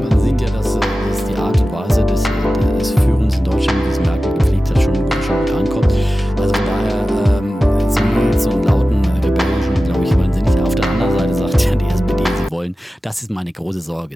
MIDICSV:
0, 0, Header, 1, 5, 480
1, 0, Start_track
1, 0, Key_signature, 0, "major"
1, 0, Tempo, 714286
1, 77, Time_signature, 4, 2, 24, 8
1, 8392, End_track
2, 0, Start_track
2, 0, Title_t, "Tine electric piano"
2, 0, Program_c, 0, 4
2, 70, Note_on_c, 0, 57, 74
2, 73, Note_on_c, 0, 62, 65
2, 76, Note_on_c, 0, 65, 61
2, 78, Note_on_c, 0, 67, 62
2, 82, Note_on_c, 0, 71, 78
2, 187, Note_off_c, 0, 57, 0
2, 188, Note_off_c, 0, 62, 0
2, 190, Note_off_c, 0, 65, 0
2, 191, Note_off_c, 0, 67, 0
2, 193, Note_off_c, 0, 71, 0
2, 434, Note_on_c, 0, 57, 75
2, 437, Note_on_c, 0, 62, 70
2, 440, Note_on_c, 0, 65, 68
2, 441, Note_on_c, 0, 67, 68
2, 444, Note_on_c, 0, 71, 87
2, 888, Note_off_c, 0, 57, 0
2, 890, Note_off_c, 0, 62, 0
2, 891, Note_off_c, 0, 65, 0
2, 892, Note_off_c, 0, 67, 0
2, 893, Note_off_c, 0, 71, 0
2, 916, Note_on_c, 0, 57, 78
2, 918, Note_on_c, 0, 62, 76
2, 921, Note_on_c, 0, 65, 71
2, 923, Note_on_c, 0, 67, 74
2, 925, Note_on_c, 0, 69, 89
2, 1092, Note_off_c, 0, 57, 0
2, 1093, Note_off_c, 0, 62, 0
2, 1094, Note_off_c, 0, 65, 0
2, 1095, Note_off_c, 0, 67, 0
2, 1096, Note_off_c, 0, 69, 0
2, 1276, Note_on_c, 0, 57, 95
2, 1278, Note_on_c, 0, 62, 86
2, 1280, Note_on_c, 0, 65, 89
2, 1283, Note_on_c, 0, 67, 87
2, 1286, Note_on_c, 0, 74, 101
2, 1611, Note_off_c, 0, 57, 0
2, 1612, Note_off_c, 0, 62, 0
2, 1613, Note_off_c, 0, 65, 0
2, 1614, Note_off_c, 0, 67, 0
2, 1616, Note_off_c, 0, 74, 0
2, 1639, Note_on_c, 0, 57, 96
2, 1640, Note_on_c, 0, 62, 86
2, 1643, Note_on_c, 0, 65, 88
2, 1646, Note_on_c, 0, 67, 91
2, 1648, Note_on_c, 0, 71, 106
2, 1968, Note_off_c, 0, 57, 0
2, 1969, Note_off_c, 0, 62, 0
2, 1970, Note_off_c, 0, 65, 0
2, 1972, Note_off_c, 0, 67, 0
2, 1973, Note_off_c, 0, 71, 0
2, 1995, Note_on_c, 0, 60, 69
2, 1999, Note_on_c, 0, 62, 66
2, 2001, Note_on_c, 0, 64, 67
2, 2003, Note_on_c, 0, 67, 68
2, 2006, Note_on_c, 0, 71, 81
2, 2109, Note_off_c, 0, 60, 0
2, 2111, Note_off_c, 0, 62, 0
2, 2112, Note_off_c, 0, 64, 0
2, 2113, Note_off_c, 0, 67, 0
2, 2115, Note_off_c, 0, 71, 0
2, 2357, Note_on_c, 0, 60, 78
2, 2361, Note_on_c, 0, 62, 73
2, 2364, Note_on_c, 0, 64, 68
2, 2366, Note_on_c, 0, 67, 74
2, 2368, Note_on_c, 0, 71, 84
2, 2810, Note_off_c, 0, 60, 0
2, 2811, Note_off_c, 0, 62, 0
2, 2813, Note_off_c, 0, 64, 0
2, 2814, Note_off_c, 0, 67, 0
2, 2815, Note_off_c, 0, 71, 0
2, 2837, Note_on_c, 0, 60, 78
2, 2840, Note_on_c, 0, 62, 72
2, 2843, Note_on_c, 0, 64, 73
2, 2845, Note_on_c, 0, 67, 73
2, 2849, Note_on_c, 0, 69, 86
2, 3012, Note_off_c, 0, 60, 0
2, 3014, Note_off_c, 0, 62, 0
2, 3015, Note_off_c, 0, 64, 0
2, 3016, Note_off_c, 0, 67, 0
2, 3018, Note_off_c, 0, 69, 0
2, 3193, Note_on_c, 0, 60, 95
2, 3196, Note_on_c, 0, 62, 85
2, 3198, Note_on_c, 0, 64, 88
2, 3201, Note_on_c, 0, 67, 88
2, 3203, Note_on_c, 0, 72, 104
2, 3529, Note_off_c, 0, 60, 0
2, 3531, Note_off_c, 0, 62, 0
2, 3532, Note_off_c, 0, 64, 0
2, 3533, Note_off_c, 0, 67, 0
2, 3535, Note_off_c, 0, 72, 0
2, 3555, Note_on_c, 0, 60, 97
2, 3559, Note_on_c, 0, 62, 87
2, 3562, Note_on_c, 0, 64, 86
2, 3563, Note_on_c, 0, 67, 86
2, 3565, Note_on_c, 0, 71, 106
2, 3886, Note_off_c, 0, 60, 0
2, 3888, Note_off_c, 0, 62, 0
2, 3890, Note_off_c, 0, 64, 0
2, 3890, Note_off_c, 0, 67, 0
2, 3891, Note_off_c, 0, 71, 0
2, 3912, Note_on_c, 0, 57, 75
2, 3915, Note_on_c, 0, 62, 66
2, 3917, Note_on_c, 0, 65, 64
2, 3920, Note_on_c, 0, 67, 67
2, 3922, Note_on_c, 0, 71, 75
2, 4028, Note_off_c, 0, 57, 0
2, 4030, Note_off_c, 0, 62, 0
2, 4031, Note_off_c, 0, 65, 0
2, 4032, Note_off_c, 0, 67, 0
2, 4033, Note_off_c, 0, 71, 0
2, 4275, Note_on_c, 0, 57, 78
2, 4278, Note_on_c, 0, 62, 71
2, 4280, Note_on_c, 0, 65, 68
2, 4283, Note_on_c, 0, 67, 69
2, 4286, Note_on_c, 0, 71, 83
2, 4729, Note_off_c, 0, 57, 0
2, 4730, Note_off_c, 0, 62, 0
2, 4731, Note_off_c, 0, 65, 0
2, 4732, Note_off_c, 0, 67, 0
2, 4734, Note_off_c, 0, 71, 0
2, 4760, Note_on_c, 0, 57, 81
2, 4762, Note_on_c, 0, 62, 70
2, 4764, Note_on_c, 0, 65, 70
2, 4766, Note_on_c, 0, 67, 73
2, 4770, Note_on_c, 0, 69, 85
2, 4934, Note_off_c, 0, 57, 0
2, 4934, Note_off_c, 0, 62, 0
2, 4936, Note_off_c, 0, 65, 0
2, 4937, Note_off_c, 0, 67, 0
2, 4939, Note_off_c, 0, 69, 0
2, 5112, Note_on_c, 0, 57, 92
2, 5115, Note_on_c, 0, 62, 86
2, 5118, Note_on_c, 0, 65, 91
2, 5120, Note_on_c, 0, 67, 87
2, 5122, Note_on_c, 0, 74, 104
2, 5449, Note_off_c, 0, 57, 0
2, 5450, Note_off_c, 0, 62, 0
2, 5452, Note_off_c, 0, 65, 0
2, 5453, Note_off_c, 0, 67, 0
2, 5454, Note_off_c, 0, 74, 0
2, 5475, Note_on_c, 0, 57, 92
2, 5478, Note_on_c, 0, 62, 85
2, 5480, Note_on_c, 0, 65, 90
2, 5483, Note_on_c, 0, 67, 84
2, 5485, Note_on_c, 0, 71, 106
2, 5806, Note_off_c, 0, 57, 0
2, 5808, Note_off_c, 0, 62, 0
2, 5809, Note_off_c, 0, 65, 0
2, 5810, Note_off_c, 0, 67, 0
2, 5811, Note_off_c, 0, 71, 0
2, 5831, Note_on_c, 0, 60, 72
2, 5835, Note_on_c, 0, 62, 67
2, 5837, Note_on_c, 0, 64, 63
2, 5841, Note_on_c, 0, 67, 66
2, 5842, Note_on_c, 0, 71, 80
2, 5948, Note_off_c, 0, 60, 0
2, 5950, Note_off_c, 0, 62, 0
2, 5951, Note_off_c, 0, 64, 0
2, 5952, Note_off_c, 0, 67, 0
2, 5953, Note_off_c, 0, 71, 0
2, 6195, Note_on_c, 0, 60, 76
2, 6198, Note_on_c, 0, 62, 69
2, 6203, Note_on_c, 0, 64, 66
2, 6205, Note_on_c, 0, 67, 68
2, 6206, Note_on_c, 0, 71, 85
2, 6648, Note_off_c, 0, 60, 0
2, 6650, Note_off_c, 0, 62, 0
2, 6652, Note_off_c, 0, 64, 0
2, 6653, Note_off_c, 0, 67, 0
2, 6654, Note_off_c, 0, 71, 0
2, 6677, Note_on_c, 0, 60, 80
2, 6679, Note_on_c, 0, 62, 72
2, 6681, Note_on_c, 0, 64, 73
2, 6684, Note_on_c, 0, 67, 71
2, 6685, Note_on_c, 0, 69, 88
2, 6852, Note_off_c, 0, 60, 0
2, 6853, Note_off_c, 0, 62, 0
2, 6854, Note_off_c, 0, 64, 0
2, 6856, Note_off_c, 0, 67, 0
2, 6856, Note_off_c, 0, 69, 0
2, 7031, Note_on_c, 0, 60, 92
2, 7031, Note_on_c, 0, 62, 90
2, 7035, Note_on_c, 0, 64, 90
2, 7038, Note_on_c, 0, 67, 87
2, 7040, Note_on_c, 0, 72, 103
2, 7368, Note_off_c, 0, 60, 0
2, 7369, Note_off_c, 0, 62, 0
2, 7371, Note_off_c, 0, 64, 0
2, 7372, Note_off_c, 0, 67, 0
2, 7373, Note_off_c, 0, 72, 0
2, 7392, Note_on_c, 0, 60, 97
2, 7394, Note_on_c, 0, 62, 86
2, 7398, Note_on_c, 0, 64, 85
2, 7400, Note_on_c, 0, 67, 84
2, 7403, Note_on_c, 0, 71, 103
2, 7725, Note_off_c, 0, 60, 0
2, 7726, Note_off_c, 0, 62, 0
2, 7728, Note_off_c, 0, 64, 0
2, 7729, Note_off_c, 0, 67, 0
2, 7730, Note_off_c, 0, 71, 0
2, 7748, Note_on_c, 0, 57, 68
2, 7750, Note_on_c, 0, 62, 68
2, 7754, Note_on_c, 0, 65, 69
2, 7756, Note_on_c, 0, 67, 66
2, 7758, Note_on_c, 0, 71, 81
2, 7866, Note_off_c, 0, 57, 0
2, 7867, Note_off_c, 0, 62, 0
2, 7869, Note_off_c, 0, 65, 0
2, 7870, Note_off_c, 0, 67, 0
2, 7871, Note_off_c, 0, 71, 0
2, 8113, Note_on_c, 0, 57, 77
2, 8116, Note_on_c, 0, 62, 70
2, 8119, Note_on_c, 0, 65, 73
2, 8120, Note_on_c, 0, 67, 69
2, 8122, Note_on_c, 0, 71, 86
2, 8392, Note_off_c, 0, 57, 0
2, 8392, Note_off_c, 0, 62, 0
2, 8392, Note_off_c, 0, 65, 0
2, 8392, Note_off_c, 0, 67, 0
2, 8392, Note_off_c, 0, 71, 0
2, 8392, End_track
3, 0, Start_track
3, 0, Title_t, "Analog synth pad"
3, 0, Program_c, 1, 89
3, 76, Note_on_c, 1, 55, 75
3, 78, Note_on_c, 1, 65, 71
3, 78, Note_on_c, 1, 69, 68
3, 79, Note_on_c, 1, 71, 85
3, 1977, Note_off_c, 1, 55, 0
3, 1978, Note_off_c, 1, 65, 0
3, 1978, Note_off_c, 1, 69, 0
3, 1979, Note_off_c, 1, 71, 0
3, 1993, Note_on_c, 1, 48, 74
3, 1995, Note_on_c, 1, 64, 87
3, 1997, Note_on_c, 1, 62, 70
3, 3896, Note_off_c, 1, 48, 0
3, 3897, Note_off_c, 1, 64, 0
3, 3898, Note_off_c, 1, 62, 0
3, 3914, Note_on_c, 1, 55, 76
3, 3916, Note_on_c, 1, 69, 68
3, 3916, Note_on_c, 1, 71, 81
3, 3918, Note_on_c, 1, 65, 71
3, 5816, Note_off_c, 1, 55, 0
3, 5817, Note_off_c, 1, 69, 0
3, 5817, Note_off_c, 1, 71, 0
3, 5818, Note_off_c, 1, 65, 0
3, 5837, Note_on_c, 1, 62, 69
3, 5837, Note_on_c, 1, 64, 85
3, 5838, Note_on_c, 1, 48, 73
3, 7738, Note_off_c, 1, 48, 0
3, 7738, Note_off_c, 1, 62, 0
3, 7738, Note_off_c, 1, 64, 0
3, 7760, Note_on_c, 1, 69, 67
3, 7761, Note_on_c, 1, 55, 77
3, 7761, Note_on_c, 1, 65, 68
3, 7762, Note_on_c, 1, 71, 79
3, 8392, Note_off_c, 1, 55, 0
3, 8392, Note_off_c, 1, 65, 0
3, 8392, Note_off_c, 1, 69, 0
3, 8392, Note_off_c, 1, 71, 0
3, 8392, End_track
4, 0, Start_track
4, 0, Title_t, "FM bass"
4, 0, Program_c, 2, 39
4, 75, Note_on_c, 2, 31, 97
4, 985, Note_off_c, 2, 31, 0
4, 1276, Note_on_c, 2, 31, 87
4, 1946, Note_off_c, 2, 31, 0
4, 1996, Note_on_c, 2, 36, 95
4, 2905, Note_off_c, 2, 36, 0
4, 2956, Note_on_c, 2, 31, 92
4, 3865, Note_off_c, 2, 31, 0
4, 3914, Note_on_c, 2, 31, 101
4, 4825, Note_off_c, 2, 31, 0
4, 5114, Note_on_c, 2, 31, 87
4, 5785, Note_off_c, 2, 31, 0
4, 5836, Note_on_c, 2, 36, 98
4, 6745, Note_off_c, 2, 36, 0
4, 6794, Note_on_c, 2, 31, 94
4, 7705, Note_off_c, 2, 31, 0
4, 7755, Note_on_c, 2, 31, 97
4, 8392, Note_off_c, 2, 31, 0
4, 8392, End_track
5, 0, Start_track
5, 0, Title_t, "Drums"
5, 75, Note_on_c, 9, 36, 126
5, 75, Note_on_c, 9, 42, 76
5, 142, Note_off_c, 9, 36, 0
5, 142, Note_off_c, 9, 42, 0
5, 317, Note_on_c, 9, 42, 81
5, 384, Note_off_c, 9, 42, 0
5, 440, Note_on_c, 9, 42, 53
5, 507, Note_off_c, 9, 42, 0
5, 555, Note_on_c, 9, 39, 120
5, 555, Note_on_c, 9, 42, 75
5, 622, Note_off_c, 9, 39, 0
5, 622, Note_off_c, 9, 42, 0
5, 796, Note_on_c, 9, 42, 79
5, 864, Note_off_c, 9, 42, 0
5, 921, Note_on_c, 9, 42, 56
5, 988, Note_off_c, 9, 42, 0
5, 1036, Note_on_c, 9, 36, 114
5, 1036, Note_on_c, 9, 42, 83
5, 1103, Note_off_c, 9, 42, 0
5, 1104, Note_off_c, 9, 36, 0
5, 1276, Note_on_c, 9, 42, 80
5, 1277, Note_on_c, 9, 36, 102
5, 1343, Note_off_c, 9, 42, 0
5, 1344, Note_off_c, 9, 36, 0
5, 1399, Note_on_c, 9, 42, 55
5, 1467, Note_off_c, 9, 42, 0
5, 1516, Note_on_c, 9, 39, 119
5, 1516, Note_on_c, 9, 42, 80
5, 1583, Note_off_c, 9, 39, 0
5, 1583, Note_off_c, 9, 42, 0
5, 1756, Note_on_c, 9, 36, 61
5, 1758, Note_on_c, 9, 42, 83
5, 1824, Note_off_c, 9, 36, 0
5, 1825, Note_off_c, 9, 42, 0
5, 1882, Note_on_c, 9, 42, 51
5, 1949, Note_off_c, 9, 42, 0
5, 1997, Note_on_c, 9, 36, 126
5, 1997, Note_on_c, 9, 42, 78
5, 2064, Note_off_c, 9, 36, 0
5, 2064, Note_off_c, 9, 42, 0
5, 2238, Note_on_c, 9, 42, 79
5, 2305, Note_off_c, 9, 42, 0
5, 2362, Note_on_c, 9, 42, 52
5, 2429, Note_off_c, 9, 42, 0
5, 2478, Note_on_c, 9, 39, 112
5, 2478, Note_on_c, 9, 42, 74
5, 2545, Note_off_c, 9, 39, 0
5, 2545, Note_off_c, 9, 42, 0
5, 2716, Note_on_c, 9, 36, 63
5, 2719, Note_on_c, 9, 42, 80
5, 2783, Note_off_c, 9, 36, 0
5, 2786, Note_off_c, 9, 42, 0
5, 2843, Note_on_c, 9, 42, 53
5, 2910, Note_off_c, 9, 42, 0
5, 2956, Note_on_c, 9, 36, 123
5, 2960, Note_on_c, 9, 42, 77
5, 3023, Note_off_c, 9, 36, 0
5, 3027, Note_off_c, 9, 42, 0
5, 3196, Note_on_c, 9, 36, 107
5, 3199, Note_on_c, 9, 42, 77
5, 3263, Note_off_c, 9, 36, 0
5, 3266, Note_off_c, 9, 42, 0
5, 3324, Note_on_c, 9, 42, 54
5, 3391, Note_off_c, 9, 42, 0
5, 3438, Note_on_c, 9, 39, 123
5, 3438, Note_on_c, 9, 42, 78
5, 3505, Note_off_c, 9, 39, 0
5, 3505, Note_off_c, 9, 42, 0
5, 3675, Note_on_c, 9, 42, 84
5, 3742, Note_off_c, 9, 42, 0
5, 3801, Note_on_c, 9, 42, 50
5, 3868, Note_off_c, 9, 42, 0
5, 3915, Note_on_c, 9, 36, 122
5, 3918, Note_on_c, 9, 42, 73
5, 3982, Note_off_c, 9, 36, 0
5, 3985, Note_off_c, 9, 42, 0
5, 4158, Note_on_c, 9, 42, 78
5, 4225, Note_off_c, 9, 42, 0
5, 4282, Note_on_c, 9, 42, 51
5, 4349, Note_off_c, 9, 42, 0
5, 4398, Note_on_c, 9, 39, 107
5, 4398, Note_on_c, 9, 42, 71
5, 4465, Note_off_c, 9, 39, 0
5, 4465, Note_off_c, 9, 42, 0
5, 4636, Note_on_c, 9, 42, 75
5, 4703, Note_off_c, 9, 42, 0
5, 4761, Note_on_c, 9, 42, 51
5, 4828, Note_off_c, 9, 42, 0
5, 4875, Note_on_c, 9, 36, 119
5, 4877, Note_on_c, 9, 42, 77
5, 4942, Note_off_c, 9, 36, 0
5, 4944, Note_off_c, 9, 42, 0
5, 5115, Note_on_c, 9, 36, 100
5, 5118, Note_on_c, 9, 42, 74
5, 5182, Note_off_c, 9, 36, 0
5, 5185, Note_off_c, 9, 42, 0
5, 5242, Note_on_c, 9, 42, 48
5, 5309, Note_off_c, 9, 42, 0
5, 5358, Note_on_c, 9, 39, 115
5, 5358, Note_on_c, 9, 42, 75
5, 5425, Note_off_c, 9, 39, 0
5, 5425, Note_off_c, 9, 42, 0
5, 5595, Note_on_c, 9, 36, 60
5, 5595, Note_on_c, 9, 42, 79
5, 5662, Note_off_c, 9, 36, 0
5, 5662, Note_off_c, 9, 42, 0
5, 5720, Note_on_c, 9, 42, 48
5, 5787, Note_off_c, 9, 42, 0
5, 5835, Note_on_c, 9, 42, 69
5, 5835, Note_on_c, 9, 63, 25
5, 5836, Note_on_c, 9, 36, 124
5, 5903, Note_off_c, 9, 36, 0
5, 5903, Note_off_c, 9, 42, 0
5, 5903, Note_off_c, 9, 63, 0
5, 6075, Note_on_c, 9, 42, 77
5, 6075, Note_on_c, 9, 63, 58
5, 6142, Note_off_c, 9, 42, 0
5, 6142, Note_off_c, 9, 63, 0
5, 6199, Note_on_c, 9, 42, 47
5, 6199, Note_on_c, 9, 63, 33
5, 6267, Note_off_c, 9, 42, 0
5, 6267, Note_off_c, 9, 63, 0
5, 6317, Note_on_c, 9, 39, 113
5, 6317, Note_on_c, 9, 42, 71
5, 6384, Note_off_c, 9, 39, 0
5, 6384, Note_off_c, 9, 42, 0
5, 6555, Note_on_c, 9, 36, 58
5, 6557, Note_on_c, 9, 42, 72
5, 6557, Note_on_c, 9, 63, 59
5, 6622, Note_off_c, 9, 36, 0
5, 6625, Note_off_c, 9, 42, 0
5, 6625, Note_off_c, 9, 63, 0
5, 6681, Note_on_c, 9, 42, 49
5, 6681, Note_on_c, 9, 63, 36
5, 6749, Note_off_c, 9, 42, 0
5, 6749, Note_off_c, 9, 63, 0
5, 6795, Note_on_c, 9, 36, 109
5, 6799, Note_on_c, 9, 42, 72
5, 6799, Note_on_c, 9, 63, 26
5, 6862, Note_off_c, 9, 36, 0
5, 6866, Note_off_c, 9, 42, 0
5, 6866, Note_off_c, 9, 63, 0
5, 7035, Note_on_c, 9, 36, 99
5, 7038, Note_on_c, 9, 42, 75
5, 7038, Note_on_c, 9, 63, 60
5, 7102, Note_off_c, 9, 36, 0
5, 7105, Note_off_c, 9, 42, 0
5, 7105, Note_off_c, 9, 63, 0
5, 7162, Note_on_c, 9, 42, 49
5, 7162, Note_on_c, 9, 63, 35
5, 7229, Note_off_c, 9, 42, 0
5, 7229, Note_off_c, 9, 63, 0
5, 7278, Note_on_c, 9, 39, 115
5, 7278, Note_on_c, 9, 42, 76
5, 7278, Note_on_c, 9, 63, 26
5, 7346, Note_off_c, 9, 39, 0
5, 7346, Note_off_c, 9, 42, 0
5, 7346, Note_off_c, 9, 63, 0
5, 7518, Note_on_c, 9, 42, 78
5, 7518, Note_on_c, 9, 63, 63
5, 7586, Note_off_c, 9, 42, 0
5, 7586, Note_off_c, 9, 63, 0
5, 7644, Note_on_c, 9, 42, 47
5, 7644, Note_on_c, 9, 63, 33
5, 7711, Note_off_c, 9, 42, 0
5, 7711, Note_off_c, 9, 63, 0
5, 7754, Note_on_c, 9, 36, 120
5, 7758, Note_on_c, 9, 42, 70
5, 7758, Note_on_c, 9, 63, 25
5, 7822, Note_off_c, 9, 36, 0
5, 7826, Note_off_c, 9, 42, 0
5, 7826, Note_off_c, 9, 63, 0
5, 7997, Note_on_c, 9, 42, 77
5, 7997, Note_on_c, 9, 63, 65
5, 8065, Note_off_c, 9, 42, 0
5, 8065, Note_off_c, 9, 63, 0
5, 8121, Note_on_c, 9, 42, 47
5, 8121, Note_on_c, 9, 63, 33
5, 8188, Note_off_c, 9, 42, 0
5, 8188, Note_off_c, 9, 63, 0
5, 8237, Note_on_c, 9, 39, 104
5, 8237, Note_on_c, 9, 42, 69
5, 8237, Note_on_c, 9, 63, 26
5, 8305, Note_off_c, 9, 39, 0
5, 8305, Note_off_c, 9, 42, 0
5, 8305, Note_off_c, 9, 63, 0
5, 8392, End_track
0, 0, End_of_file